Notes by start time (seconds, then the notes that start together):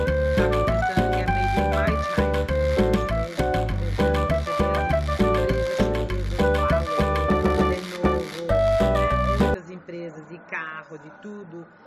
0.06 D2 C5, high conga, low conga, high timbale, long guiro
0.37 A1 D4 F#4 A4, high conga, high timbale, short guiro
0.50 D5, high timbale, short guiro
0.67 A1 E5, high conga, low conga, high timbale, long guiro
0.82 F#5
0.96 A1 D4 F#4 C5 F#5, high conga, low conga, high timbale, low timbale, short guiro
1.12 high timbale, short guiro
1.26 G1 G5, high conga, low conga, high timbale, long guiro
1.57 D2 D4 G4 B4, high conga, high timbale, short guiro
1.72 E5, high timbale, short guiro
1.87 D2 D5, high conga, low conga, high timbale, long guiro
2.03 D5
2.17 D2 D4 G4 B4, high conga, low conga, high timbale, short guiro
2.34 B4, high timbale, short guiro
2.48 D2 C5, high conga, low conga, high timbale, long guiro
2.76 A1 D4 F#4 A4, high conga, high timbale, short guiro
2.94 D5, high conga, high timbale, short guiro
3.08 A1 E5, high timbale, long guiro
3.37 B1 D4 F#4 C5 F#5, low conga, high timbale, short guiro
3.54 A1, low conga, high timbale, short guiro
3.69 G1, high conga, low conga, high timbale, long guiro
3.98 D2 D4 G4 B4, high conga, high timbale, short guiro
4.14 D5, high timbale, short guiro
4.29 D2 E5, high conga, low conga, high timbale, long guiro
4.46 D5
4.59 D2 D4 G4 B4, high conga, low conga, high timbale, short guiro
4.63 D5
4.74 G5, high timbale, short guiro
4.89 D2 E5, high conga, low conga, high timbale, long guiro
5.08 D5
5.19 A1 D4 F#4 A4, high conga, high timbale, short guiro
5.23 D5
5.35 C5, high timbale, short guiro
5.49 A1 C5, high conga, low conga, high timbale, long guiro
5.78 A1 D4 F#4 A4, high conga, high timbale, low timbale, short guiro
5.94 high timbale, short guiro
6.09 G1, high conga, high timbale, long guiro
6.38 D2 D4 G4 B4, high conga, high timbale, short guiro
6.43 B4
6.54 D5, high timbale, short guiro
6.69 D2 E5, high conga, low conga, high timbale, long guiro
6.87 D5
6.97 D2 D4 G4 B4, high conga, low conga, high timbale, short guiro
7.02 D5
7.15 high timbale, short guiro
7.28 D2 D4 F#4 A4 D5, high conga, high timbale, long guiro
7.43 D2 D4 F#4 A4 D5, high conga, high timbale, long guiro
7.57 D2 D4 F#4 A4 D5, high conga, high timbale, long guiro
8.03 D2 D4 F#4 A4 D5, high conga, high timbale, long guiro
8.49 G1 E5, cowbell, high conga, long guiro
8.79 B1 D4 G4 B4, cowbell, high conga, short guiro
8.95 D5, short guiro
9.10 B1, cowbell, high conga, long guiro
9.25 D5
9.40 D2 D4 G4 B4, cowbell, high conga, low timbale, short guiro